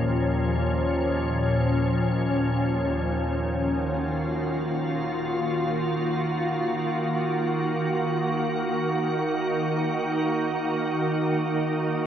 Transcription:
0.00 2.69 D#2 medium
0.00 2.69 A#2 medium
0.00 2.69 F3 medium
0.00 3.71 C#4 medium
2.69 12.06 D#3 medium
3.21 12.06 A#3 medium
3.61 12.06 F#4 medium
3.69 9.10 F4 medium
8.85 12.06 D#4 medium

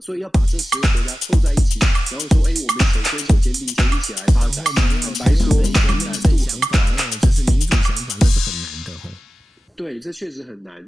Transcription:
0.34 kick loud
0.34 closed hi-hat medium
0.34 ride medium
0.34 shaker medium
0.48 closed hi-hat medium
0.48 shaker soft
0.59 open hi-hat loud
0.72 closed hi-hat soft
0.72 high woodblock medium
0.72 shaker medium
0.84 kick loud
0.84 clap loud
0.84 closed hi-hat medium
0.84 ride medium
0.84 shaker medium
0.97 closed hi-hat medium
0.97 shaker soft
1.08 open hi-hat loud
1.21 closed hi-hat soft
1.21 shaker medium
1.33 kick loud
1.33 closed hi-hat medium
1.33 ride medium
1.33 shaker medium
1.46 closed hi-hat medium
1.46 shaker soft
1.57 kick medium
1.57 open hi-hat loud
1.71 closed hi-hat soft
1.71 shaker medium
1.82 kick loud
1.82 clap loud
1.82 closed hi-hat medium
1.82 ride medium
1.82 shaker medium
1.95 closed hi-hat medium
1.95 high woodblock medium
1.95 shaker soft
2.06 open hi-hat loud
2.20 closed hi-hat soft
2.20 shaker medium
2.31 kick loud
2.31 closed hi-hat medium
2.31 ride medium
2.31 shaker medium
2.44 closed hi-hat medium
2.44 shaker soft
2.56 open hi-hat loud
2.69 closed hi-hat soft
2.69 high woodblock medium
2.69 shaker medium
2.80 kick loud
2.80 clap loud
2.80 closed hi-hat medium
2.80 ride medium
2.80 shaker medium
2.93 closed hi-hat medium
2.93 shaker soft
3.05 clap medium
3.05 open hi-hat loud
3.18 closed hi-hat soft
3.18 shaker medium
3.30 kick loud
3.30 closed hi-hat medium
3.30 ride medium
3.30 shaker medium
3.43 open hi-hat medium
3.43 shaker soft
3.54 open hi-hat loud
3.68 closed hi-hat soft
3.68 shaker medium
3.79 kick loud
3.79 clap loud
3.79 closed hi-hat medium
3.79 ride medium
3.79 shaker medium
3.92 closed hi-hat medium
3.92 high woodblock medium
3.92 shaker soft
4.04 open hi-hat loud
4.17 closed hi-hat soft
4.17 shaker medium
4.28 kick loud
4.28 closed hi-hat medium
4.28 ride medium
4.28 tambourine medium
4.28 shaker medium
4.41 closed hi-hat medium
4.41 tambourine soft
4.41 shaker soft
4.53 open hi-hat loud
4.66 closed hi-hat soft
4.66 tambourine medium
4.66 high woodblock medium
4.66 shaker medium
4.77 kick loud
4.77 clap loud
4.77 closed hi-hat medium
4.77 ride medium
4.77 tambourine medium
4.77 high conga medium
4.77 shaker medium
4.90 closed hi-hat medium
4.90 tambourine soft
4.90 shaker soft
5.02 open hi-hat loud
5.15 closed hi-hat soft
5.15 tambourine medium
5.15 shaker medium
5.26 kick loud
5.26 closed hi-hat medium
5.26 ride medium
5.26 tambourine medium
5.26 shaker medium
5.39 closed hi-hat medium
5.39 tambourine soft
5.39 high conga medium
5.39 low conga medium
5.39 shaker soft
5.51 kick medium
5.51 open hi-hat loud
5.64 closed hi-hat soft
5.64 tambourine medium
5.64 low conga medium
5.64 shaker medium
5.75 kick loud
5.75 clap loud
5.75 closed hi-hat medium
5.75 ride medium
5.75 shaker medium
5.89 closed hi-hat medium
5.89 tambourine soft
5.89 low conga medium
5.89 high woodblock medium
5.89 shaker soft
6.00 open hi-hat loud
6.13 closed hi-hat soft
6.13 tambourine medium
6.13 shaker medium
6.25 kick loud
6.25 closed hi-hat medium
6.25 ride medium
6.25 shaker medium
6.38 closed hi-hat soft
6.38 shaker soft
6.49 open hi-hat loud
6.62 closed hi-hat soft
6.62 high woodblock medium
6.62 shaker medium
6.74 kick loud
6.74 clap loud
6.74 closed hi-hat medium
6.74 ride medium
6.74 shaker medium
6.87 closed hi-hat medium
6.87 shaker soft
6.98 clap medium
6.98 open hi-hat loud
7.12 closed hi-hat soft
7.12 shaker medium
7.23 kick loud
7.23 closed hi-hat medium
7.23 ride medium
7.23 shaker medium
7.36 open hi-hat medium
7.36 shaker soft
7.47 kick medium
7.47 open hi-hat loud
7.61 closed hi-hat soft
7.61 shaker medium
7.72 kick loud
7.72 clap loud
7.72 closed hi-hat medium
7.72 ride medium
7.72 shaker medium
7.85 closed hi-hat medium
7.85 high woodblock medium
7.85 shaker soft
7.97 open hi-hat loud
8.10 closed hi-hat soft
8.10 shaker medium
8.21 kick loud
8.21 crash medium

